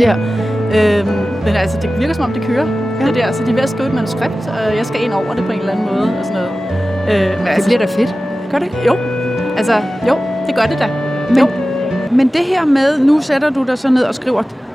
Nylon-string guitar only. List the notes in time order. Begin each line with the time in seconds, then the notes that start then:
0.03 A2
0.37 A3 C#4
0.71 F#2
1.06 A3 D4
1.41 E2
1.82 G#3 B3
2.23 A2
2.64 A3
3.06 E3
3.47 A3
3.88 E3
4.30 A3
4.68 D3
5.37 F#3 D4
6.03 F#3 D4
6.69 F#2
7.38 F#3 D4
8.05 F#3 D4
8.72 B2
9.37 F#3 D4
10.02 F#3 D4
10.65 D3
11.28 F#3 B3
11.91 F#3 B3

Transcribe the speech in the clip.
Ja. Øhm, men altså, det virker som om, det kører, ja. det der. Så de er ved at skrive et manuskript, og jeg skal ind over det på en eller anden måde og sådan noget. Øh, men det altså, bliver da fedt. Gør det ikke? Jo. Altså, jo, det gør det da. Men, jo. men det her med, nu sætter du dig så ned og skriver